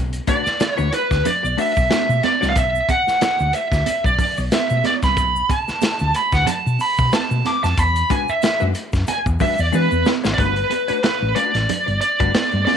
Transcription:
Already playing: B1
0.13 closed hi-hat, shaker
0.27 A3 D4 F#4 B4 D5, kick, closed hi-hat, muted conga, shaker
0.46 muted fingered electric bass stroke, snare, shaker
0.60 muted clean electric guitar stroke, snare, closed hi-hat, high conga, shaker
0.72 C#5
0.78 D2 A3 D4 F#4 B4, shaker
0.92 B4, muted clean electric guitar stroke, closed hi-hat, shaker
1.11 D2, muted clean electric guitar stroke, kick, snare, shaker
1.25 D5, muted clean electric guitar stroke, closed hi-hat, muted conga, low conga, shaker
1.43 B1, muted clean electric guitar stroke, shaker
1.57 A3 D4 F#4 B4 E5, open hi-hat, muted conga, shaker
1.76 B1, kick, shaker
1.90 A3 D4 F#4 B4, snare, closed hi-hat, high conga, shaker
2.09 B2, shaker
2.23 D5, muted clean electric guitar stroke, snare, closed hi-hat, high conga
2.41 C2 A3 D4 F#4 C#5, snare, shaker
2.50 F5
2.55 B1 E5, kick, closed hi-hat, shaker
2.75 shaker
2.89 F#5, kick, closed hi-hat, muted conga, shaker
3.07 muted fingered electric bass stroke, snare, shaker
3.21 snare, closed hi-hat, high conga, shaker
3.39 D2, shaker
3.53 E5, closed hi-hat, shaker
3.72 D2, kick, snare, shaker
3.86 closed hi-hat, muted conga, shaker
4.04 B1 D5, kick, shaker
4.19 kick, open hi-hat, muted conga, low conga, shaker
4.37 B1, shaker
4.52 E5, snare, closed hi-hat, high conga, shaker
4.70 B2, shaker
4.84 D5, snare, closed hi-hat, high conga
5.03 C2 B5, kick, snare, closed hi-hat, shaker
5.17 B1, kick, closed hi-hat, shaker
5.36 shaker
5.49 A5, kick, closed hi-hat, muted conga, shaker
5.68 muted fingered electric bass stroke, snare, shaker
5.81 snare, closed hi-hat, high conga, shaker
5.99 D2, shaker
6.14 B5, closed hi-hat, shaker
6.32 D2 F#5, kick, snare, shaker
6.47 A5, closed hi-hat, muted conga, low conga, shaker
6.66 B2, shaker
6.79 B5, open hi-hat, muted conga, shaker
6.97 B2, kick, shaker
7.12 A5, snare, closed hi-hat, high conga, shaker
7.31 B2, shaker
7.45 D6, snare, closed hi-hat, high conga
7.64 F2 A5, snare, shaker
7.77 E2 B5, kick, closed hi-hat, shaker
7.96 closed hi-hat, shaker
8.10 G#3 D4 F#4 B4 G#5, kick, closed hi-hat, muted conga, shaker
8.28 E5, muted fingered electric bass stroke, shaker
8.42 muted clean electric guitar stroke, snare, closed hi-hat, high conga, shaker
8.60 F#2 G#3 D4 F#4 B4, shaker
8.74 muted clean electric guitar stroke, closed hi-hat, shaker
8.93 F#2, muted clean electric guitar stroke, kick, snare, shaker
9.07 G#5, muted fingered electric bass stroke, closed hi-hat, muted conga, shaker
9.26 E2, muted clean electric guitar stroke, kick, shaker
9.40 G#3 D4 F#4 B4 E5, kick, open hi-hat, muted conga, low conga, shaker
9.58 E2 D5, muted clean electric guitar stroke, shaker
9.72 E3 G#3 D4 F#4 B4, high conga, shaker
9.91 E2, high conga, shaker
10.05 muted clean electric guitar stroke, snare, high conga, shaker
10.24 G#1 G#3 D4 F#4 C#5, snare, shaker
10.34 A3 D5
10.38 G1 D4 F#4 B4, kick, closed hi-hat
10.55 muted clean electric guitar stroke, closed hi-hat
10.70 muted clean electric guitar stroke, closed hi-hat, muted conga
10.88 A3 D4 F#4 C#5, muted fingered electric bass stroke, closed hi-hat
11.03 B4, snare, closed hi-hat, high conga
11.21 A1, muted clean electric guitar stroke
11.36 A3 D4 F#4 B4 D5, closed hi-hat
11.54 A1, muted clean electric guitar stroke, snare, closed hi-hat
11.69 muted clean electric guitar stroke, closed hi-hat, muted conga, low conga
11.86 G1, muted clean electric guitar stroke, closed hi-hat
12.01 D5, closed hi-hat, muted conga
12.20 G1 A3 D4 F#4 B4, kick, closed hi-hat
12.34 snare, closed hi-hat, high conga
12.51 G2, muted clean electric guitar stroke, closed hi-hat
12.65 A3 D4 F#4 B4 D5, snare, open hi-hat, high conga

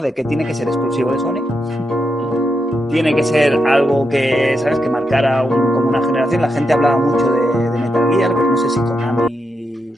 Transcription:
0.25 A#2
0.66 A#3 C#4 F4
1.08 A#3 C#4 F4
1.49 A#2
1.90 A#3 C#4 F4
2.31 A#3 C#4 F4
2.72 A#2
3.12 A#3 D#4 F#4
3.52 A#3 D#4 F#4
3.92 A#2
4.31 A#3 D#4 F#4
4.71 A#3 D#4 F#4
5.10 A#2
5.50 A#3 C#4 F4
5.92 A#3 C#4 F4
6.33 A#2
6.72 A#3 C#4 F4
7.13 A#3 C#4 F4
7.54 A#2
7.94 A#3 C#4 F4
8.36 A#3 C#4 F4
8.76 A#2
9.17 A#3 C#4 F4

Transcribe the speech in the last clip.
De que tiene que ser exclusivo de Sony. Tiene que ser algo que, ¿sabes? Que marcara un, como una generación. La gente hablaba mucho de, de Metal Gear, pero no sé si Konami...